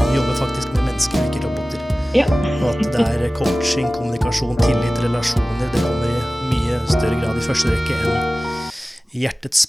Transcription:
Already playing: C3 G3 A#3 D#4 G4
0.00 C2 D#4 F4 A4 D5
0.75 A#1 G4, kick, closed hi-hat
1.11 D2 C3 A#3 D#4 F4, snare, closed hi-hat
1.16 D#4 D#5
1.90 C#2, kick, closed hi-hat
2.26 D2 D3 A3 C4 D4 F4 A4, kick, closed hi-hat
2.30 D4 F4 D5
3.06 D2, closed hi-hat
3.41 D3 A3 C4 E4, closed hi-hat
3.46 D5, snare
3.52 F4
3.83 F5
4.21 A1 A5, kick, closed hi-hat
4.57 A#1 A#2 A#3 C4 D4 F4 A4, kick, closed hi-hat
4.62 A4 D5
5.36 A1 G4, kick, closed hi-hat
5.73 D2 A#2 A#3 C4 A4, snare, closed hi-hat
5.79 C5
5.85 D5
6.52 D2, kick, closed hi-hat
6.88 D#2 D#3 A#3 D#4 F4 F#4, kick, closed hi-hat
6.92 F#4 A#4 D#5
7.67 D#2, kick, closed hi-hat
8.03 D#3 A#3 F#4 F5, closed hi-hat
8.09 F5
8.15 F#5
8.44 A#5

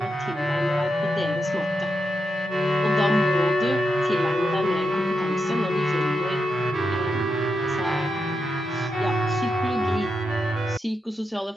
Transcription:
Already playing: F#5
0.08 C#3
0.35 D3 D5
0.88 E3
1.42 F#3
2.49 D3 F#4 D5
3.57 B2
3.83 C#3
4.09 D3 B4
4.35 E3
4.62 F#3 A4
4.88 G3
5.15 F#3
5.42 E3
5.68 D3 A4
6.21 C#3
6.47 B2
6.72 G2 E4 G4
6.99 A2
7.27 B2
7.56 C#3
7.83 D3 G5
8.11 E3
8.37 C#3
8.64 B2
8.91 A2 F#4 F#5
9.46 G2
9.72 F#2
10.00 A2 E5
10.28 D5
10.55 B4

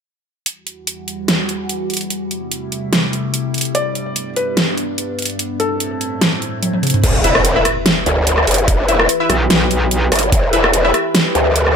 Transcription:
0.46 E2 E3 G3 F#4, closed hi-hat
0.67 closed hi-hat
0.87 closed hi-hat
1.08 closed hi-hat
1.28 snare, closed hi-hat
1.49 closed hi-hat
1.69 closed hi-hat
1.90 closed hi-hat
1.94 closed hi-hat
1.97 closed hi-hat
2.01 closed hi-hat
2.10 C3 G3 A3 E4, closed hi-hat
2.31 closed hi-hat
2.52 closed hi-hat
2.72 closed hi-hat
2.93 snare, closed hi-hat
3.13 closed hi-hat
3.34 closed hi-hat
3.54 closed hi-hat
3.58 closed hi-hat
3.61 closed hi-hat
3.65 closed hi-hat
3.75 G2 B3 D4 D5, closed hi-hat
3.95 closed hi-hat
4.16 closed hi-hat
4.36 B4, closed hi-hat
4.57 snare, closed hi-hat
4.77 closed hi-hat
4.98 closed hi-hat
5.19 closed hi-hat
5.22 closed hi-hat
5.25 closed hi-hat
5.30 closed hi-hat
5.39 A2 A3 C4 E4, closed hi-hat
5.60 A4, closed hi-hat
5.80 closed hi-hat
6.01 closed hi-hat
6.21 snare, closed hi-hat
6.42 closed hi-hat
6.63 closed hi-hat, high tom
6.73 high tom
6.83 closed hi-hat, mid tom
6.87 closed hi-hat
6.90 closed hi-hat
6.94 closed hi-hat, mid tom
7.04 E1 E3 E4 G4 B4, kick, closed hi-hat, crash, impact
7.24 E4 B4 E5, closed hi-hat
7.35 cross-stick
7.45 closed hi-hat
7.56 E4 B4 E5
7.65 cross-stick, closed hi-hat
7.86 snare, closed hi-hat
8.06 D2, closed hi-hat
8.27 closed hi-hat
8.38 cross-stick
8.47 F#1, closed hi-hat, open hi-hat
8.54 closed hi-hat
8.58 closed hi-hat
8.68 kick, closed hi-hat
8.88 F1 E4 B4 E5, closed hi-hat
8.99 cross-stick
9.09 closed hi-hat
9.20 E4 B4 E5
9.30 B1, cross-stick, closed hi-hat
9.50 B1, snare, closed hi-hat
9.71 closed hi-hat
9.91 closed hi-hat
10.12 G1, cross-stick, closed hi-hat, open hi-hat
10.19 closed hi-hat
10.23 closed hi-hat
10.32 E1, kick, closed hi-hat
10.53 E4 B4 E5, closed hi-hat
10.64 cross-stick
10.73 closed hi-hat
10.84 E4 B4 E5
10.94 cross-stick, closed hi-hat
11.15 snare, closed hi-hat
11.35 D2, closed hi-hat
11.56 closed hi-hat
11.67 cross-stick

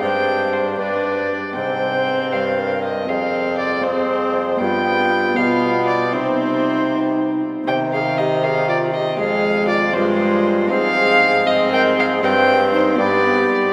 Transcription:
Already playing: C4
0.00 G2 D4 G4 C5 G5
0.53 C5
0.76 G2 D4 G4 B4
0.80 D5
1.52 G#2 C3 C4 D#4 C5 G5
1.58 C5
2.33 G2 F5
2.59 A#4
2.84 D#5
3.05 F2 C4 F4 G#4
3.09 F2 C4 F5
3.59 D5
3.81 C4 F4 G#4 C5
4.56 G2 B3 F4 G4
4.60 B3 F4 G5
5.33 B2 B3 F4 G4 F5
5.37 B2 F4
5.87 D5
6.10 C3 C4 D#4 G4 C5
6.14 C3
7.64 C3 D#3 C4 D#4 G4 G5
7.68 C3 C5 D5
7.93 G#4 F5
8.18 G4 D#5
8.44 G#4 A#4 F5
8.68 F4 D5
8.93 G4 D#5
9.16 F2 G#3 C4 F4 G#4 F5
9.20 F2
9.68 F4 D5
9.91 G2 F3 G#3 C4 F4 C5
9.96 G2
10.67 C4 D#4 F5
10.71 G#2 C4 G#4
11.46 C4 G#4 D#5
11.72 A#4 G5
11.97 G#4 F5
12.20 G2 C4 D4 G4 C5
12.24 G2 G5
12.73 D#4 C5
12.95 G2 B3 D4 G4 D5
13.00 B3

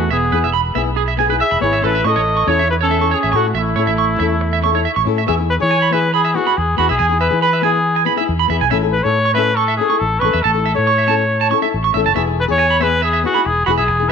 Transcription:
Already playing: A3
0.10 E1 B3 G#4 E5
0.31 E2 B3 E4 G#4 B4
0.44 E1 E5
0.54 B5
0.75 B1 B3 E4 G#4 E5
0.96 G#4
1.08 E5
1.17 B3 G#4 G#5
1.29 E4 G#4 B4
1.40 G#4 E5
1.51 E1 B5
1.60 G#1 B3 E4 G#4 C#5
1.73 E5
1.81 A1 C#4 E4 A4 B4
1.95 E5
2.04 A2 C#4 E4 A4 D#5 C#6
2.16 A1 C#5
2.37 C#6
2.46 E2 C#4 E4 A4 C#5
2.59 E5
2.71 E4 B4
2.81 C#4 A4 C#5
2.88 C#4 E4 A4 E5
3.01 E4 A4 C#6
3.11 C#4 G#4 C#5
3.23 A1 E5
3.33 A2 A3 C#4 E4 F#4 A4 C#6
3.48 A3 F#4
3.55 A1 A3 E4 E5
3.76 A2 C#4 E4 A4 C#5
3.87 A1 E5
3.98 C#6
4.18 E2 C#4 E4 A4 E5
4.41 muted clean electric guitar stroke
4.53 E5
4.62 C#4 E4 A4 C#6
4.72 E4 A4 C#5
4.85 E5
4.96 A1 C#6
5.05 A2 C#4 E4 A4
5.18 E5
5.27 E2 B3 E4 G#4 E5
5.40 E4
5.50 B4
5.60 E3 E4 G#4 C#5
5.71 G#5
5.82 B5
5.91 B3 E4 G#4 B4 E5
6.14 G#4 B5
6.25 E5
6.34 B3 E4 F#4 G#4
6.47 G#4 B5, muted nylon-string guitar stroke
6.58 E2 G#4
6.77 E2 B3 E4 F#4 G#4 B5
6.89 B1 G#4 E5
6.99 E2 G#5
7.09 E4 G#4
7.21 B4 E5
7.30 E3 E4 G#4
7.42 B4 B5
7.53 E5
7.62 B3 E4 G#4 G#5
7.96 G#5
8.05 B3 E4 G#4 B5
8.17 E4 G#4 E5
8.29 E2
8.39 B5
8.48 E2 B3 E4 G#4 E5
8.61 B1 G#5
8.71 A1 C#4 E4 A4 E5
8.83 E4 A4
8.92 B4
9.04 A2 A4 C#5
9.08 E4
9.25 C#6
9.34 C#4 E4 A4 B4 E5
9.56 A4 C#6
9.68 E5
9.77 C#4 E4 G#4
9.81 A4
9.89 E4 A4 C#6
9.99 A1 A4
10.20 A1 C#4 B4 C#6
10.25 A4
10.33 E2 E5
10.43 A1 A4 A5
10.54 E4 A4
10.65 E5
10.75 A2 E4 A4 C#5
10.87 C#6
10.98 E5
11.07 C#4 E4 A4 A5
11.41 A5
11.50 C#4 E4 A4 C#6
11.62 E4 A4 E5
11.74 A1
11.84 C#6
11.94 A1 C#4 E4 A4 E5
12.06 F#1 A5
12.15 E1 B3 E4 G#4 E5
12.27 E4 G#4
12.40 B4
12.48 E2 E4 G#4 C#5
12.59 G#5
12.70 B5
12.80 B3 G#4 B4 E5
13.02 G#4 E5
13.13 E5
13.23 B3 E4 F#4 G#4
13.34 E4 G#4 B5
13.46 E1 G#4
13.66 E1 B3 E4 F#4 G#4 B5
13.78 B1 G#4 E5
13.88 E1, muted clean electric guitar stroke
14.00 E4 G#4

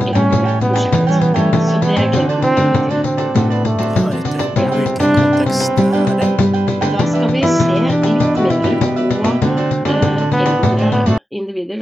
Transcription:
Already playing: A2 G3 B3 C#4 E4
0.00 muted cavaquinho stroke, pandeiro
0.13 A2 G3 C#4 E4 A4 C#5 G5, pandeiro
0.30 A2 E3 E4 A4 C#5 G5, pandeiro
0.45 A4 C#5 G5, pandeiro
0.60 G3 B3 C#4 E4, muted cavaquinho stroke, pandeiro
0.73 A4 C#5 G5, pandeiro
0.91 A2 E3 E4 A4 C#5 G5, pandeiro
1.07 G3 C#4 E4 A4 C#5 G5, pandeiro
1.21 B3, pandeiro
1.34 E3 G3 A3 C#4 E4 A4 C#5 G5, pandeiro
1.53 E3, pandeiro
1.67 A4 C#5 G5, pandeiro
1.81 G3 B3 C#4 E4 A4 C#5 G5, pandeiro
1.96 A2 C4 A4 C#5 G5, pandeiro
2.13 D3 A3 C4 F#4 A4 C5 D5, pandeiro
2.29 D4 A4 C5 D5, pandeiro
2.42 C4, muted cavaquinho stroke, pandeiro
2.57 D3 A3 C4 F#4 A4 C5 D5, pandeiro
2.74 A2 D3 F#4 A4 C5 D5, pandeiro
2.89 A3 C4 D4 F#4 A4 C5 D5, pandeiro
3.03 C4, muted cavaquinho stroke, pandeiro
3.17 A3 C4 F#4 A4 C5 D5, pandeiro
3.34 A2 D3 A3 C4 F#4 A4 C5 D5, pandeiro
3.50 B3 A4 C5 D5, pandeiro
3.65 A3, pandeiro
3.78 A2 A3 C4 F#4 A4 C5 D5, pandeiro
3.96 A2 F#3, pandeiro
4.11 E3 A3 C4 F#4 A4 C5 D5, pandeiro
4.24 D3 F#4 A4 C5 D5, pandeiro
4.38 C3 A4 C5 D5, pandeiro
4.56 C3 G3 B3 C4 E4 B4 C5 G5, pandeiro
4.72 G3 B3 E4 B4 C5 G5, pandeiro
4.86 muted cavaquinho stroke, pandeiro
5.00 C3 G3 B3 D4 E4 B4 C5 G5, pandeiro
5.16 G2 C3 E4 B4 C5 G5, pandeiro
5.32 B4 C5 G5, pandeiro
5.45 G3 B3 C4 E4, muted cavaquinho stroke, pandeiro
5.60 B4 C5 G5, pandeiro
5.77 C3 G3 E4 B4 C5 G5, pandeiro
5.93 G3 B3 D4 E4 B4 C5 G5, pandeiro
6.07 C4, pandeiro
6.20 G3 B3 E4 B4 C5 G5, pandeiro
6.38 G2 G3, pandeiro
6.53 B4 C5 G5, pandeiro
6.67 G3 B3 E4 B4 C5 G5, pandeiro
6.81 D3 B4 C5 G5, pandeiro
6.98 E3 B3 D4 G4 B4 E5, pandeiro
7.13 B3 D4 G4 B4 E5, pandeiro
7.27 muted cavaquinho stroke, pandeiro
7.41 E3 B3 D4 E4 G4 B4 E5, pandeiro
7.58 B2 E3 D4 G4 B4 E5, pandeiro
7.74 G4 B4 E5, pandeiro
7.88 B3 D4 G4, muted cavaquinho stroke, pandeiro
8.02 G4 B4 E5, pandeiro
8.19 B2 E3 D4 G4 B4 E5, pandeiro
8.35 B3 D4 F#4 G4 B4 E5, pandeiro
8.50 E4, pandeiro
8.62 B2 B3 D4 G4 B4 E5, pandeiro
8.81 B2, pandeiro
8.96 G4 B4 E5, pandeiro
9.09 B3 D4 G4 B4 E5, pandeiro
9.24 B2 G4 B4 E5, pandeiro
9.41 D3 A3 C4 F#4 A4 C5 D5, pandeiro
9.57 A3 C4 F#4 A4 C5 D5, pandeiro
9.71 muted cavaquinho stroke, pandeiro
9.85 D3 A3 C4 D4 F#4 A4 C5 D5, pandeiro
10.02 A2 D3 F#4 A4 C5 D5, pandeiro
10.18 A4 C5 D5, pandeiro
10.32 A3 B3 F#4, muted cavaquinho stroke, pandeiro
10.46 A4 C5 D5, pandeiro
10.63 A2 D3 F#4 A4 C5 D5, pandeiro
10.78 A3 C4 F#4 A4 C5 D5, pandeiro
10.92 B3, pandeiro
11.06 A2 A3 C4 F#4 A4 C5 D5, pandeiro

